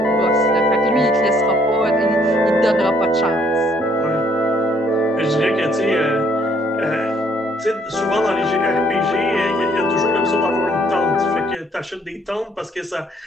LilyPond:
<<
  \new Staff \with { instrumentName = "Flute" } { \time 4/4 \key a \minor \tempo 4 = 63 f''8 g''8 f''4 e''4 e''4 | e''2.~ e''8 r8 | \key e \minor g''4. b''8 a''4 g''4 | }
  \new Staff \with { instrumentName = "Oboe" } { \time 4/4 \key a \minor b''4. r8 a''4 b''8 gis''8 | e''4 d''4 e''8 f''8 e''4 | \key e \minor g'16 b'16 g'16 b'16 g'16 b'16 g'16 b'16 g'16 b'16 g'16 b'16 g'16 b'16 g'16 b'16 | }
  \new Staff \with { instrumentName = "Clarinet" } { \time 4/4 \key a \minor b'4 d''8 e''8 d''8 c''8 b'4 | b'4 a'2 r4 | \key e \minor e'16 g'16 e'16 g'16 e'16 g'16 e'16 g'16 e'16 g'16 e'16 g'16 e'16 g'16 e'16 g'16 | }
  \new Staff \with { instrumentName = "French horn" } { \time 4/4 \key a \minor a4.~ a16 r16 a4 b4 | c'2.~ c'8. r16 | \key e \minor g16 b16 g16 b16 g16 b16 g16 b16 g16 b16 g16 b16 g16 b16 g16 b16 | }
  \new Staff \with { instrumentName = "Bassoon" } { \clef bass \time 4/4 \key a \minor d,2 e,4 e,4 | a,2.~ a,8 r8 | \key e \minor e,1 | }
>>